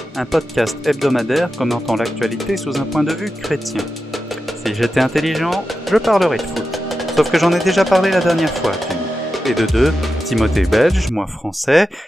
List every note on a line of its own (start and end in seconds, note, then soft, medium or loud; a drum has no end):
0.00 4.10 A3 medium
0.00 4.10 D4 medium
0.00 4.10 F4 medium
0.00 4.10 D5 medium
0.15 closed hi-hat medium
0.15 cabasa soft
0.32 snare medium
0.32 closed hi-hat medium
0.32 cabasa soft
0.41 closed hi-hat soft
0.41 cabasa soft
0.49 closed hi-hat medium
0.58 cabasa medium
0.67 snare medium
0.67 closed hi-hat medium
0.67 cabasa soft
0.84 closed hi-hat medium
0.84 cabasa soft
0.93 closed hi-hat soft
0.93 cabasa medium
1.01 snare medium
1.01 closed hi-hat medium
1.01 cabasa medium
1.10 closed hi-hat soft
1.19 closed hi-hat medium
1.19 cabasa soft
1.36 snare medium
1.36 closed hi-hat medium
1.36 cabasa soft
1.53 closed hi-hat medium
1.53 cabasa soft
1.71 snare medium
1.71 closed hi-hat medium
1.71 cabasa soft
1.79 cabasa soft
1.88 closed hi-hat medium
1.97 cabasa medium
2.05 snare medium
2.05 closed hi-hat medium
2.05 cabasa soft
2.23 closed hi-hat medium
2.23 cabasa soft
2.31 cabasa medium
2.40 snare medium
2.40 closed hi-hat loud
2.40 cabasa soft
2.49 closed hi-hat soft
2.58 closed hi-hat medium
2.58 cabasa soft
2.75 snare medium
2.75 closed hi-hat medium
2.75 cabasa soft
2.92 closed hi-hat medium
2.92 cabasa soft
3.10 snare medium
3.10 closed hi-hat medium
3.10 cabasa soft
3.18 closed hi-hat soft
3.18 cabasa soft
3.27 closed hi-hat medium
3.36 cabasa medium
3.44 snare medium
3.44 closed hi-hat medium
3.44 cabasa soft
3.62 closed hi-hat medium
3.62 cabasa soft
3.70 closed hi-hat soft
3.70 cabasa medium
3.79 snare medium
3.79 closed hi-hat medium
3.79 cabasa soft
3.88 closed hi-hat soft
3.96 closed hi-hat medium
3.96 cabasa soft
4.14 9.64 A#3 medium
4.14 9.64 D#4 medium
4.14 9.65 G4 medium
4.14 9.64 D#5 medium
4.14 snare medium
4.14 closed hi-hat medium
4.14 cabasa soft
4.31 snare medium
4.31 closed hi-hat medium
4.31 cabasa soft
4.48 snare medium
4.48 closed hi-hat medium
4.48 cabasa soft
4.57 cabasa soft
4.66 snare medium
4.66 closed hi-hat medium
4.74 cabasa medium
4.83 snare medium
4.83 closed hi-hat medium
4.83 cabasa soft
5.00 snare medium
5.00 closed hi-hat medium
5.00 cabasa soft
5.09 cabasa medium
5.18 snare medium
5.18 closed hi-hat medium
5.18 cabasa soft
5.26 closed hi-hat soft
5.35 snare medium
5.35 closed hi-hat medium
5.35 cabasa soft
5.52 snare medium
5.52 closed hi-hat medium
5.52 cabasa soft
5.70 snare medium
5.70 closed hi-hat medium
5.70 cabasa soft
5.87 snare medium
5.87 closed hi-hat medium
5.87 cabasa soft
5.96 closed hi-hat soft
5.96 cabasa soft
6.04 snare medium
6.04 closed hi-hat medium
6.13 cabasa medium
6.22 snare medium
6.22 closed hi-hat medium
6.22 cabasa medium
6.39 snare medium
6.39 closed hi-hat medium
6.39 cabasa soft
6.48 closed hi-hat soft
6.48 cabasa medium
6.56 snare medium
6.56 closed hi-hat medium
6.56 cabasa soft
6.65 closed hi-hat soft
6.74 snare medium
6.74 closed hi-hat medium
6.74 cabasa soft
6.91 snare medium
6.91 closed hi-hat medium
6.91 cabasa medium
7.00 snare medium
7.08 snare loud
7.08 closed hi-hat medium
7.08 cabasa soft
7.17 snare medium
7.26 snare loud
7.26 closed hi-hat medium
7.26 cabasa medium
7.34 snare medium
7.34 cabasa soft
7.43 snare medium
7.43 closed hi-hat medium
7.52 snare medium
7.52 cabasa medium
7.60 snare loud
7.60 closed hi-hat medium
7.60 cabasa soft
7.69 snare medium
7.78 snare medium
7.78 closed hi-hat medium
7.78 cabasa soft
7.86 snare medium
7.86 cabasa medium
7.95 snare loud
7.95 closed hi-hat medium
7.95 cabasa medium
8.04 snare medium
8.04 closed hi-hat soft
8.12 snare loud
8.12 closed hi-hat medium
8.12 cabasa soft
8.21 snare medium
8.30 snare loud
8.30 closed hi-hat medium
8.30 cabasa medium
8.38 snare medium
8.47 snare loud
8.47 closed hi-hat medium
8.47 cabasa soft
8.56 snare medium
8.64 snare loud
8.64 closed hi-hat loud
8.64 cabasa medium
8.73 snare medium
8.73 closed hi-hat soft
8.73 cabasa soft
8.82 snare loud
8.82 closed hi-hat medium
8.90 snare loud
8.90 closed hi-hat soft
8.90 cabasa medium
9.34 snare medium
9.45 snare medium
9.57 snare loud
9.68 10.19 D2 loud
9.68 11.09 A3 medium
9.68 11.09 D4 medium
9.68 11.09 F4 medium
9.68 11.09 D5 medium
9.68 kick loud
9.68 closed hi-hat loud
9.68 ride medium
9.68 crash loud
9.68 cabasa medium
9.77 snare soft
9.86 closed hi-hat medium
9.86 ride medium
9.86 cabasa soft
10.03 snare loud
10.03 closed hi-hat loud
10.03 ride medium
10.03 cabasa medium
10.12 cabasa soft
10.20 closed hi-hat medium
10.20 ride medium
10.29 cabasa medium
10.38 10.71 D2 loud
10.38 closed hi-hat loud
10.38 ride medium
10.38 cabasa medium
10.47 snare soft
10.55 kick loud
10.55 closed hi-hat medium
10.55 ride medium
10.55 cabasa soft
10.64 cabasa medium
10.73 snare loud
10.73 closed hi-hat loud
10.73 ride medium
10.73 cabasa medium
10.81 closed hi-hat soft
10.90 11.06 C2 loud
10.90 kick loud
10.90 open hi-hat medium
10.90 cabasa soft
10.99 snare medium